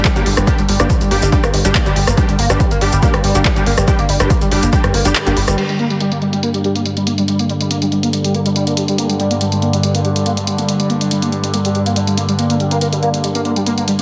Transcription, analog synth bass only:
0.16 G1
0.26 G1
0.37 G1
0.58 G1
0.69 G1
0.80 G1
1.01 G1
1.11 G1
1.22 G1
1.44 G1
1.54 G1
1.65 G1
1.86 G1
1.96 G1
2.07 G1
2.29 G1
2.39 G1
2.50 G1
2.71 G1
2.81 G1
2.93 G1
3.14 G1
3.24 G1
3.35 G1
3.56 G1
3.66 G1
3.78 G1
3.99 G1
4.09 G1
4.20 G1
4.41 G1
4.52 G1
4.63 G1
4.84 G2
4.94 G1
5.05 G1
5.27 G1
5.37 G1
5.48 G1

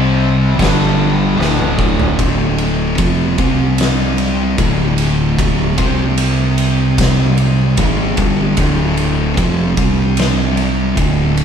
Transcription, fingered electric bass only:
Already playing: C2
0.59 G1
1.39 D1
2.19 D1
2.99 F1
3.39 C2
4.58 D1
5.78 C2
7.78 G#1
8.18 G1
8.58 D1
9.37 F1
9.78 C2
10.97 D1

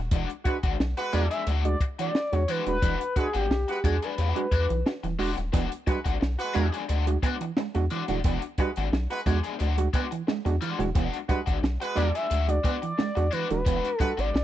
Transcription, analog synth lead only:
1.14 D5
1.31 E5
1.65 D5
2.00 D5
2.34 C#5
2.49 B4
2.68 B4
3.17 G#4
3.36 G4
3.86 G#4
4.04 B4
11.96 D5
12.15 E5
12.49 D5
12.83 D5
13.32 B4
13.51 B4
13.99 A4
14.20 D5

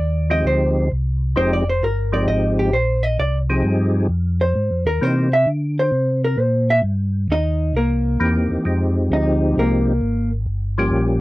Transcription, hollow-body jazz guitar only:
Already playing: D5
0.31 D#5
0.47 C5
1.37 C5
1.53 D5
1.70 C5
1.84 A#4
2.14 D5
2.28 D#5
2.59 G4
2.73 C5
3.03 D#5
3.19 D5
4.41 C5
4.87 A#4
5.03 C5
5.33 E5
5.79 C5
6.24 A#4
6.40 C5
6.70 E5
7.32 D#4 D#5
7.76 A#3 A#4
9.13 D#4 D#5
9.59 A#3 A#4

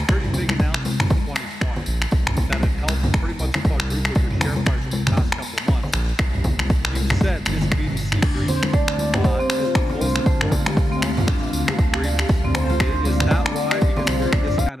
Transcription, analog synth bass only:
0.09 C2
1.87 A#1
2.12 C2
3.14 G1
3.39 C2
3.65 C2
4.16 C2
5.94 A#1
6.19 C2
7.21 G1
7.46 G1
8.22 D2
10.01 C2
10.26 D2
11.28 A1
11.53 D2
11.78 D2
12.29 D2
14.07 C2
14.33 D2

